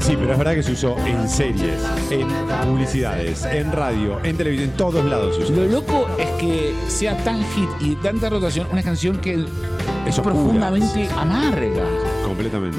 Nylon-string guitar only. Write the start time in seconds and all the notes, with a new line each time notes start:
0.05 D4
0.97 C4
1.59 E4
2.21 E4
2.52 G4
2.95 F4
4.98 A4
5.90 A4
6.19 F4
6.50 E4
7.12 F4
9.88 G4
10.81 G4
11.12 E4
11.43 A4
12.04 G4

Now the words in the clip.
Sí, pero es verdad que se usó en series, en publicidades, en radio, en televisión, en todos lados se usó. Lo loco es que sea tan hit y tanta rotación, una canción que es oscura. profundamente amarga. Completamente.